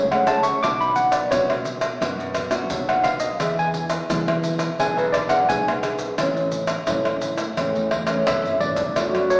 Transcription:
Already playing: fingered electric bass C#2, nylon-string guitar C#3, tine electric piano C#5
0.11 nylon-string guitar A3 C#4 G#4, tine electric piano F#5, pandeiro, tamborim, maracas
0.27 nylon-string guitar A3 C#4 G#4, tine electric piano A5, pandeiro, tamborim, maracas
0.43 tine electric piano C#6, pandeiro, maracas
0.63 fingered electric bass B1, nylon-string guitar B2 B3 D4 F#4, tine electric piano D6, pandeiro, tamborim, maracas, surdo
0.81 tine electric piano B5, pandeiro, maracas
0.96 tine electric piano F#5, pandeiro, maracas
1.12 tine electric piano D5, pandeiro, tamborim, maracas
1.31 nylon-string guitar F#2 B3 D4 F#4, fingered electric bass B2, tine electric piano C#5, pandeiro, tamborim, maracas, surdo
1.50 pandeiro, tamborim, maracas
1.65 pandeiro, maracas
1.81 pandeiro, tamborim, maracas
2.01 fingered electric bass F#2, nylon-string guitar B2 B3 D4 F#4, pandeiro, tamborim, maracas, surdo
2.19 fingered electric bass F#2, pandeiro, maracas
2.35 pandeiro, tamborim, maracas, surdo
2.51 nylon-string guitar B3 D4 F#4, pandeiro, tamborim, maracas
2.70 fingered electric bass B1, nylon-string guitar F#2, pandeiro, maracas, surdo
2.89 tine electric piano F#5, pandeiro, tamborim, maracas
3.04 nylon-string guitar B3 D4 F#4, tine electric piano F5, pandeiro, tamborim, maracas
3.20 tine electric piano D#5, pandeiro, maracas
3.39 fingered electric bass E2, nylon-string guitar E3 B3 D4 G#4, tine electric piano E5, pandeiro, tamborim, maracas, surdo
3.59 tine electric piano G#5, pandeiro, maracas
3.74 pandeiro, maracas
3.90 pandeiro, tamborim, maracas
4.09 nylon-string guitar B2 B3 D4 G#4, fingered electric bass E3, pandeiro, tamborim, maracas, surdo
4.28 pandeiro, tamborim, maracas
4.44 pandeiro, maracas
4.59 pandeiro, tamborim, maracas
4.79 fingered electric bass B1, nylon-string guitar E3 B3 D4 G#4, tine electric piano G#5, pandeiro, tamborim, maracas, surdo
4.97 fingered electric bass B1, tine electric piano B4, pandeiro, maracas
5.12 tine electric piano D5, pandeiro, tamborim, maracas, surdo
5.29 nylon-string guitar B3 D4 G#4, tine electric piano F#5, pandeiro, tamborim, maracas
5.48 fingered electric bass B1, nylon-string guitar B2 B3 D4 G#4, tine electric piano G#5, pandeiro, maracas, surdo
5.68 pandeiro, tamborim, maracas
5.82 nylon-string guitar B3 D4 G#4, pandeiro, tamborim, maracas
5.99 pandeiro, maracas
6.18 fingered electric bass A1, nylon-string guitar A2 E3 A3 C#4, pandeiro, tamborim, maracas, surdo
6.37 pandeiro, maracas
6.52 pandeiro, maracas
6.67 pandeiro, tamborim, maracas
6.87 fingered electric bass A2, nylon-string guitar E3 A3 C#4, pandeiro, tamborim, maracas, surdo
7.05 pandeiro, tamborim, maracas
7.21 pandeiro, maracas
7.38 pandeiro, tamborim, maracas
7.57 fingered electric bass E2, nylon-string guitar A2 E3 A3 C#4, pandeiro, tamborim, maracas, surdo
7.75 fingered electric bass E2, pandeiro, maracas
7.91 pandeiro, tamborim, surdo
8.07 nylon-string guitar E3 A3 C#4, pandeiro, tamborim, maracas
8.27 fingered electric bass F#1, nylon-string guitar E3, tine electric piano E5, pandeiro, tamborim, maracas, surdo
8.45 fingered electric bass G#1, surdo, pandeiro, maracas
8.60 fingered electric bass A1, nylon-string guitar E3 A3 C#4, tine electric piano D5, surdo, pandeiro
8.76 fingered electric bass B1, pandeiro, maracas, surdo
8.96 fingered electric bass B1, nylon-string guitar B2 F#3 A3 D4, flute F#4, pandeiro, tamborim, maracas, surdo
9.15 fingered electric bass F#2, pandeiro, tamborim, maracas
9.30 tine electric piano C#5, pandeiro, maracas, surdo

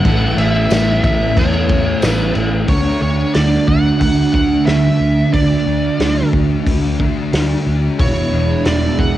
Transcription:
Already playing: lead electric guitar F#5
0.05 fingered electric bass A1, distorted electric guitar A2 E3 A3, ambient pad B3 C#4 A4, overdriven electric guitar C#4 A4, kick, crash
0.37 fingered electric bass A1, distorted electric guitar E3 A3, lead electric guitar E5, crash
0.70 fingered electric bass A1, distorted electric guitar A2 E3 A3, snare, tambourine, crash
1.04 fingered electric bass A1, lead electric guitar E5, kick, crash
1.36 fingered electric bass E2, distorted electric guitar A2 E3 A3, overdriven electric guitar C#4 A4, lead electric guitar C#5, kick, crash
1.69 kick, crash
2.02 fingered electric bass A1, distorted electric guitar A2 E3 A3, lead electric guitar B4, snare, tambourine, crash
2.35 fingered electric bass A1, crash
2.68 fingered electric bass D2, distorted electric guitar D3 A3 D4, ambient pad D3 F#4, overdriven electric guitar F#4, lead electric guitar C#5, kick, open hi-hat
3.02 fingered electric bass D2, distorted electric guitar A3 D4, lead electric guitar C#5
3.34 fingered electric bass D2, distorted electric guitar D3 A3 D4, lead electric guitar D5, snare, open hi-hat
3.67 fingered electric bass D2, lead electric guitar F#5, kick
4.00 fingered electric bass D2, lead electric guitar F#5, kick, open hi-hat
4.33 fingered electric bass D2, distorted electric guitar A3 D4, lead electric guitar F#5, kick
4.66 fingered electric bass D2, distorted electric guitar D3 A3 D4, lead electric guitar E5, snare, open hi-hat
5.00 fingered electric bass D2, distorted electric guitar A3 D4
5.33 fingered electric bass D2, distorted electric guitar D3 A3 D4, lead electric guitar D5, kick, open hi-hat
5.66 fingered electric bass D2, distorted electric guitar A3 D4
5.99 fingered electric bass D2, distorted electric guitar D3 A3 D4, snare, open hi-hat
6.33 fingered electric bass D2, kick
6.66 fingered electric bass D2, kick, open hi-hat
6.99 distorted electric guitar A3 D4, kick
7.32 fingered electric bass D2, distorted electric guitar D3 A3 D4, snare, open hi-hat
7.66 fingered electric bass D2, distorted electric guitar A3 D4
7.99 fingered electric bass E1, distorted electric guitar E2 B2 E3, ambient pad E3 D4 G#4, overdriven electric guitar G#3 D4 E4, lead electric guitar C#5, kick, open hi-hat
8.32 fingered electric bass E1, distorted electric guitar B2 E3
8.65 fingered electric bass E1, distorted electric guitar E2 B2 E3, lead electric guitar D5, snare, open hi-hat
8.99 fingered electric bass E1, lead electric guitar F#5, kick

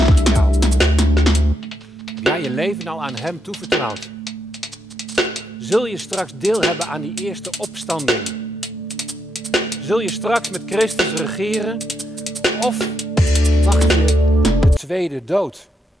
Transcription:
Already playing: sub bass C2, analog synth pad A3 D4 G4 E5
0.02 snare
0.05 kick, snare
0.08 snare
0.11 snare
0.14 snare, closed hi-hat, shaker
0.26 snare, closed hi-hat
0.35 kick, shaker
0.54 shaker
0.62 snare, closed hi-hat
0.72 shaker
0.80 sub bass D2, snare
0.99 snare, closed hi-hat
1.17 snare
1.26 snare
1.35 closed hi-hat
1.54 analog synth pad A3
1.63 closed hi-hat, shaker
1.71 closed hi-hat
1.78 analog synth pad D4 A4, shaker
1.99 shaker
2.08 closed hi-hat
2.17 analog synth pad D5, shaker
2.26 snare
2.44 closed hi-hat
2.81 closed hi-hat
3.09 closed hi-hat, shaker
3.13 shaker
3.17 closed hi-hat, shaker
3.22 shaker
3.27 shaker
3.54 closed hi-hat
3.63 shaker
3.72 snare
3.90 closed hi-hat
3.96 closed hi-hat
4.03 closed hi-hat
4.27 closed hi-hat
4.54 closed hi-hat, shaker
4.63 closed hi-hat
4.72 shaker
4.91 shaker
4.99 closed hi-hat
5.09 shaker
5.12 shaker
5.15 snare, shaker
5.18 shaker
5.24 shaker
5.36 closed hi-hat
5.72 closed hi-hat
6.00 closed hi-hat, shaker
6.13 closed hi-hat
6.18 shaker
6.45 closed hi-hat
6.54 shaker
6.63 snare
6.81 closed hi-hat
7.18 closed hi-hat
7.45 closed hi-hat, shaker
7.54 closed hi-hat
7.63 shaker
7.81 shaker
7.90 closed hi-hat
7.99 shaker
8.08 snare
8.26 closed hi-hat
8.63 closed hi-hat
8.91 closed hi-hat, shaker
8.99 closed hi-hat
9.09 shaker
9.36 closed hi-hat
9.45 shaker
9.54 snare
9.72 closed hi-hat
10.08 closed hi-hat
10.36 closed hi-hat, shaker
10.44 closed hi-hat
10.54 shaker
10.72 shaker
10.81 closed hi-hat
10.90 shaker
10.99 snare
11.17 closed hi-hat
11.54 closed hi-hat
11.81 closed hi-hat, shaker
11.90 closed hi-hat
11.99 shaker
12.18 shaker
12.26 closed hi-hat
12.36 shaker
12.44 snare
12.62 closed hi-hat
12.81 snare
12.99 closed hi-hat
13.17 sub bass D2, kick, crash
13.27 shaker
13.35 closed hi-hat
13.45 shaker
13.63 shaker
13.72 closed hi-hat
13.81 snare, shaker
13.90 sub bass D2, snare
14.08 closed hi-hat
14.45 sub bass F1, snare, closed hi-hat
14.63 kick
14.72 shaker

